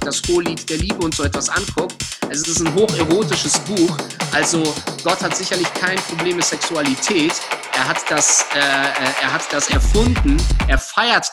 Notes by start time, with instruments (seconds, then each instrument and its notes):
0.02 kick, closed hi-hat
0.13 closed hi-hat
0.24 analog synth bass F#1, open hi-hat
0.35 closed hi-hat
0.46 kick, closed hi-hat
0.57 closed hi-hat
0.68 open hi-hat
0.79 analog synth bass C#2, closed hi-hat
0.90 kick, closed hi-hat
1.01 analog synth bass F#1, closed hi-hat
1.12 analog synth bass E1, open hi-hat
1.23 analog synth bass F#2, closed hi-hat
1.34 analog synth bass F#1, kick, closed hi-hat
1.46 closed hi-hat
1.56 analog synth bass A1, open hi-hat
1.68 analog synth bass F#1, closed hi-hat
1.78 kick, closed hi-hat
1.90 closed hi-hat
2.00 analog synth bass F#1, open hi-hat
2.12 closed hi-hat
2.22 kick, closed hi-hat
2.34 closed hi-hat
2.44 open hi-hat
2.56 analog synth bass C#2, closed hi-hat
2.66 kick, clap, closed hi-hat, tambourine
2.78 analog synth bass F#1, closed hi-hat
2.89 analog synth bass E1, open hi-hat, mid tom, tambourine
3.00 analog synth bass F#2, clap, closed hi-hat, tambourine
3.11 analog synth bass F#1, kick, closed hi-hat, tambourine
3.22 closed hi-hat, mid tom, tambourine
3.33 analog synth bass A1, clap, open hi-hat, tambourine
3.44 analog synth bass F#1, closed hi-hat, tambourine
3.55 kick, clap, closed hi-hat, mid tom, tambourine
3.66 closed hi-hat, tambourine
3.77 analog synth bass F#1, open hi-hat, tambourine
3.88 closed hi-hat, mid tom, tambourine
3.99 kick, closed hi-hat, tambourine
4.10 closed hi-hat
4.21 clap, open hi-hat, mid tom, tambourine
4.32 analog synth bass C#2, closed hi-hat, tambourine
4.43 kick, clap, closed hi-hat, tambourine
4.54 analog synth bass F#1, closed hi-hat, mid tom
4.65 analog synth bass E1, open hi-hat, tambourine
4.76 analog synth bass F#2, closed hi-hat, tambourine
4.87 analog synth bass F#1, kick, closed hi-hat, mid tom, tambourine
4.99 closed hi-hat, tambourine
5.09 analog synth bass A1, clap, open hi-hat, tambourine
5.21 analog synth bass F#1, closed hi-hat, mid tom, tambourine
5.31 kick, clap, closed hi-hat, tambourine
5.43 closed hi-hat, tambourine
5.53 analog synth bass F#1, open hi-hat, mid tom, tambourine
5.65 clap, closed hi-hat, tambourine
5.75 kick, closed hi-hat, tambourine
5.87 closed hi-hat, mid tom
5.97 clap, open hi-hat, tambourine
6.09 analog synth bass C#2, closed hi-hat, tambourine
6.20 kick, clap, closed hi-hat, mid tom, tambourine
6.31 analog synth bass F#1, closed hi-hat
6.41 analog synth bass E1, clap, open hi-hat, tambourine
6.53 analog synth bass F#2, closed hi-hat, mid tom, tambourine
6.64 analog synth bass F#1, kick, clap, closed hi-hat, tambourine
6.75 closed hi-hat, tambourine
6.86 analog synth bass A1, clap, open hi-hat, mid tom, tambourine
6.97 analog synth bass F#1, closed hi-hat, tambourine
7.08 kick, clap, closed hi-hat, tambourine
7.19 closed hi-hat, mid tom, tambourine
7.30 analog synth bass F#1, clap, open hi-hat, tambourine
7.41 closed hi-hat, tambourine
7.52 kick, clap, closed hi-hat, mid tom, tambourine
7.63 closed hi-hat
7.74 clap, open hi-hat, tambourine
7.85 analog synth bass C#2, closed hi-hat, mid tom, tambourine
7.96 kick, clap, closed hi-hat, tambourine
8.07 analog synth bass F#1, clap, closed hi-hat, tambourine
8.18 analog synth bass E1, clap, open hi-hat, mid tom, tambourine
8.29 analog synth bass F#2, clap, closed hi-hat, tambourine
8.40 analog synth bass F#1, kick, clap, closed hi-hat, tambourine
8.51 clap, closed hi-hat, mid tom, tambourine
8.62 analog synth bass A1, clap, open hi-hat, tambourine
8.73 analog synth bass F#1, clap, closed hi-hat, tambourine
8.84 kick, clap, closed hi-hat, mid tom, tambourine
8.95 clap, closed hi-hat, tambourine
9.06 clap, open hi-hat, tambourine
9.17 clap, closed hi-hat, mid tom, tambourine
9.28 snare
9.39 snare
9.50 snare
9.62 snare
9.72 kick, clap, closed hi-hat, tambourine, crash
9.84 analog synth bass F#1, closed hi-hat, tambourine
9.94 analog synth bass E1, open hi-hat, mid tom, tambourine
10.06 analog synth bass F#2, closed hi-hat, tambourine
10.16 analog synth bass F#1, kick, clap, closed hi-hat, tambourine
10.28 closed hi-hat, mid tom, tambourine
10.38 analog synth bass A1, open hi-hat, tambourine
10.50 analog synth bass F#1, closed hi-hat, tambourine
10.61 kick, clap, closed hi-hat, mid tom, tambourine
10.72 closed hi-hat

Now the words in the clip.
das Hohelied der Liebe und so etwas anguckt. Es ist ein hocherotisches Buch. Also Gott hat sicherlich kein Problem mit Sexualität. Er hat das, äh, äh, er hat das erfunden. Er feiert